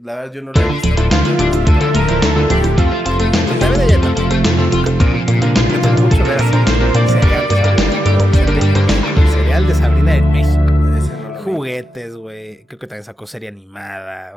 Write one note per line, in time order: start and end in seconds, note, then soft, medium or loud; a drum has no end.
0.56 0.68 D2 medium
0.56 0.66 D3 medium
0.56 0.69 D3 medium
0.56 0.68 D3 medium
0.56 2.76 D3 medium
0.56 7.18 F3 medium
0.56 4.96 A3 medium
0.56 0.69 D4 medium
0.56 0.69 E4 medium
0.56 0.69 F4 medium
0.56 0.69 A4 loud
0.56 2.76 E5 medium
0.56 kick loud
0.56 closed hi-hat medium
0.70 0.77 D3 loud
0.83 0.96 D1 medium
0.83 0.94 D3 medium
0.83 0.90 F3 medium
0.83 closed hi-hat medium
0.97 1.09 D1 medium
0.97 1.18 D3 medium
0.97 1.04 F3 medium
0.97 1.18 D4 medium
0.97 1.18 E4 medium
0.97 1.11 E4 medium
0.97 1.18 F4 medium
0.97 1.18 A4 medium
0.97 closed hi-hat medium
1.11 1.23 D2 loud
1.11 1.23 E3 medium
1.11 1.18 F3 medium
1.11 1.69 F4 medium
1.11 snare loud
1.11 closed hi-hat medium
1.25 1.29 D3 medium
1.25 1.37 D3 medium
1.25 closed hi-hat soft
1.39 1.51 D1 medium
1.39 1.77 D3 medium
1.39 1.46 D4 medium
1.39 1.77 D4 medium
1.39 1.51 D4 medium
1.39 1.77 E4 medium
1.39 1.77 F4 medium
1.39 1.77 G4 medium
1.39 closed hi-hat medium
1.53 1.65 D1 medium
1.53 1.65 E4 medium
1.53 closed hi-hat soft
1.67 1.79 D2 loud
1.67 1.77 D3 medium
1.67 1.74 A3 medium
1.67 1.95 A4 loud
1.67 kick loud
1.67 closed hi-hat medium
1.80 1.88 D3 loud
1.80 2.01 D3 medium
1.80 1.92 D3 medium
1.80 2.01 D4 medium
1.80 2.01 E4 medium
1.80 2.01 F4 medium
1.80 2.01 A4 medium
1.80 closed hi-hat soft
1.94 2.07 D1 loud
1.94 2.05 D3 medium
1.94 2.02 A3 loud
1.94 2.20 A#4 loud
1.94 closed hi-hat medium
2.08 2.20 D1 medium
2.08 2.21 D3 medium
2.08 2.15 F3 medium
2.08 2.20 F3 medium
2.08 2.21 D4 medium
2.08 2.21 E4 medium
2.08 2.21 F4 medium
2.08 2.21 C5 medium
2.08 closed hi-hat medium
2.22 2.46 D2 medium
2.22 2.35 D3 medium
2.22 2.29 F3 medium
2.22 2.51 A4 loud
2.22 snare loud
2.22 closed hi-hat medium
2.36 2.40 D3 medium
2.36 2.75 D3 medium
2.36 2.43 D3 medium
2.36 2.75 D4 medium
2.36 2.75 E4 medium
2.36 2.75 F4 medium
2.36 2.75 A4 medium
2.50 2.62 D1 medium
2.50 2.57 F3 medium
2.50 2.57 D4 medium
2.50 2.76 G4 loud
2.50 closed hi-hat medium
2.64 2.76 D1 medium
2.64 2.77 E4 medium
2.64 closed hi-hat medium
2.78 2.90 F2 medium
2.78 7.18 C3 medium
2.78 2.88 F3 medium
2.78 2.89 F3 medium
2.78 2.91 A3 loud
2.78 2.91 C4 medium
2.78 3.30 F4 medium
2.78 2.91 F4 medium
2.78 4.98 F4 medium
2.78 2.91 A4 loud
2.78 kick loud
2.78 closed hi-hat medium
2.92 3.03 C3 medium
2.92 2.99 F3 medium
3.06 3.18 F1 medium
3.06 3.16 F3 medium
3.06 3.17 F4 medium
3.06 closed hi-hat medium
3.19 3.32 F1 medium
3.19 3.26 A3 medium
3.19 3.40 A3 medium
3.19 3.40 C4 medium
3.19 3.40 F4 medium
3.19 3.40 A4 medium
3.19 3.31 A4 medium
3.19 closed hi-hat medium
3.33 3.46 F2 loud
3.33 3.40 A3 medium
3.33 3.40 C4 medium
3.33 snare loud
3.33 closed hi-hat medium
3.47 3.59 C3 medium
3.47 3.52 F3 medium
3.47 closed hi-hat soft
3.61 3.73 F1 medium
3.61 4.00 A3 medium
3.61 4.00 C4 medium
3.61 3.68 C4 medium
3.61 3.68 F4 medium
3.61 4.00 F4 medium
3.61 4.00 G4 medium
3.61 closed hi-hat medium
3.75 3.87 F1 medium
3.75 3.87 A3 medium
3.75 closed hi-hat soft
3.89 4.13 F2 loud
3.89 4.02 C3 medium
3.89 3.99 F3 medium
3.89 kick loud
3.89 closed hi-hat medium
4.03 4.10 C3 loud
4.03 4.10 F3 loud
4.03 4.24 A3 medium
4.03 4.24 C4 medium
4.03 4.24 F4 medium
4.03 4.24 A4 medium
4.03 closed hi-hat soft
4.17 4.29 F1 medium
4.17 4.27 F3 medium
4.17 4.24 A3 medium
4.17 closed hi-hat medium
4.31 4.43 F1 medium
4.31 4.38 A3 loud
4.31 4.44 A3 medium
4.31 4.44 C4 medium
4.31 4.44 F4 medium
4.31 4.44 A4 medium
4.31 4.44 C5 medium
4.31 closed hi-hat medium
4.44 4.69 F2 medium
4.44 4.56 F3 medium
4.44 4.51 A3 medium
4.44 snare loud
4.44 closed hi-hat medium
4.58 4.70 C3 medium
4.58 4.63 F3 medium
4.58 4.97 A3 medium
4.58 4.97 C4 medium
4.58 4.97 F4 medium
4.58 4.97 A4 medium
4.72 4.84 F1 medium
4.72 4.84 F4 medium
4.72 4.79 F4 medium
4.72 closed hi-hat medium
4.86 4.98 F1 medium
4.86 4.98 A4 medium
4.86 closed hi-hat medium
5.00 5.12 A#1 loud
5.00 5.13 A#2 loud
5.00 5.11 A#2 medium
5.00 5.07 A#3 medium
5.00 9.13 A#3 medium
5.00 5.13 C4 medium
5.00 5.13 D4 medium
5.00 7.20 D4 medium
5.00 5.13 F4 medium
5.00 5.13 A#4 loud
5.00 kick loud
5.00 closed hi-hat medium
5.14 5.21 A#2 loud
5.14 5.26 C3 medium
5.28 5.40 A#2 medium
5.28 5.38 A#2 medium
5.28 5.35 A#3 loud
5.28 closed hi-hat medium
5.42 5.54 A#2 medium
5.42 5.62 A#2 medium
5.42 5.49 D3 medium
5.42 5.53 F3 medium
5.42 5.62 C4 medium
5.42 5.62 D4 medium
5.42 5.62 F4 medium
5.42 5.62 A#4 medium
5.42 closed hi-hat medium
5.56 5.68 A#1 loud
5.56 5.68 C3 medium
5.56 5.63 D3 medium
5.56 6.13 F4 medium
5.56 snare loud
5.56 closed hi-hat medium
5.70 5.74 A#2 medium
5.70 5.77 C3 loud
5.70 closed hi-hat soft
5.83 6.22 A#2 medium
5.83 5.96 A#2 medium
5.83 5.90 F3 medium
5.83 5.90 A#3 medium
5.83 6.22 C4 medium
5.83 6.22 D4 medium
5.83 6.22 F4 medium
5.83 6.22 G4 medium
5.83 closed hi-hat medium
5.97 6.09 A#2 medium
5.97 6.11 D4 medium
5.97 closed hi-hat medium
6.11 6.23 A#1 loud
6.11 6.22 A#2 medium
6.11 6.23 D3 medium
6.11 6.40 A4 medium
6.11 kick loud
6.11 closed hi-hat medium
6.25 6.32 A#2 loud
6.25 6.46 A#2 medium
6.25 6.37 C3 medium
6.25 6.46 C4 medium
6.25 6.46 D4 medium
6.25 6.46 F4 medium
6.25 6.46 A#4 medium
6.25 closed hi-hat soft
6.39 6.51 A#2 loud
6.39 6.49 A#2 medium
6.39 6.51 C4 medium
6.39 6.65 A#4 medium
6.39 closed hi-hat medium
6.53 6.65 A#2 medium
6.53 6.66 A#2 medium
6.53 6.60 D3 loud
6.53 6.66 C4 medium
6.53 6.66 D4 medium
6.53 6.65 D4 medium
6.53 6.66 F4 medium
6.53 6.66 C5 medium
6.53 closed hi-hat medium
6.67 6.91 A#1 medium
6.67 6.74 D3 medium
6.67 6.74 A#3 medium
6.67 6.95 C5 loud
6.67 snare loud
6.67 closed hi-hat medium
6.81 7.19 A#2 medium
6.81 6.85 A#2 medium
6.81 6.92 C3 medium
6.81 7.19 C4 medium
6.81 7.19 D4 medium
6.81 7.19 F4 medium
6.81 7.19 A#4 loud
6.94 7.07 A#2 medium
6.94 7.02 A#3 medium
6.94 7.02 A#3 loud
6.94 8.57 D5 loud
6.94 closed hi-hat medium
7.08 7.21 A#2 medium
7.08 7.20 F3 medium
7.08 closed hi-hat medium
7.22 7.34 G1 medium
7.22 7.35 G2 medium
7.22 9.15 D3 medium
7.22 7.35 D3 medium
7.22 7.33 G3 medium
7.22 9.15 G3 medium
7.22 7.35 A#3 medium
7.22 7.35 D4 medium
7.22 7.35 G4 medium
7.22 9.15 G4 medium
7.22 7.35 A#4 loud
7.22 kick loud
7.22 closed hi-hat medium
7.36 7.43 D3 medium
7.36 7.43 G3 loud
7.50 7.62 G2 medium
7.50 7.61 G3 medium
7.50 7.57 A#3 medium
7.50 closed hi-hat medium
7.64 7.76 G2 medium
7.64 7.85 G2 medium
7.64 7.71 A#3 medium
7.64 7.85 A#3 medium
7.64 7.85 D4 medium
7.64 7.85 G4 medium
7.64 7.85 A#4 medium
7.64 7.77 A#4 medium
7.64 closed hi-hat medium
7.78 7.90 G1 loud
7.78 7.90 G3 medium
7.78 7.85 A#3 medium
7.78 snare loud
7.78 closed hi-hat medium
7.92 8.04 D3 medium
7.92 7.96 G3 medium
7.92 closed hi-hat soft
8.05 8.18 G2 medium
8.05 8.44 G2 medium
8.05 8.44 A#3 medium
8.05 8.44 D4 medium
8.05 8.13 G4 medium
8.05 8.44 G4 medium
8.05 8.17 G4 medium
8.05 8.44 A4 medium
8.05 closed hi-hat medium
8.19 8.32 G2 medium
8.19 8.31 A#4 medium
8.19 closed hi-hat soft
8.33 8.58 G1 loud
8.33 8.44 G3 medium
8.33 8.41 D4 medium
8.33 kick loud
8.33 closed hi-hat medium
8.47 8.68 G2 medium
8.47 8.59 D3 medium
8.47 8.54 G3 loud
8.47 8.68 A#3 medium
8.47 8.68 D4 medium
8.47 8.68 G4 medium
8.47 8.68 A#4 medium
8.47 closed hi-hat soft
8.61 8.73 G2 medium
8.61 8.72 G3 medium
8.61 8.75 G4 medium
8.61 closed hi-hat medium
8.75 9.13 G2 medium
8.75 8.87 G2 medium
8.75 8.87 D3 medium
8.75 9.13 A#3 medium
8.75 8.82 A#3 loud
8.75 9.13 D4 medium
8.75 9.13 G4 medium
8.75 9.13 C5 loud
8.75 closed hi-hat soft
8.89 9.01 G1 medium
8.89 8.96 A#3 medium
8.89 9.02 D5 medium
8.89 snare loud
8.89 closed hi-hat medium
9.03 9.07 G3 medium
9.03 9.16 A#4 medium
9.17 11.07 D2 loud
9.17 9.68 D3 medium
9.17 12.43 D3 medium
9.17 9.69 D3 medium
9.17 12.43 F3 medium
9.17 12.43 A3 medium
9.17 12.43 D4 medium
9.17 12.43 E4 medium
9.17 12.43 F4 medium
9.17 12.43 A4 medium
9.17 12.43 E5 medium
9.17 kick loud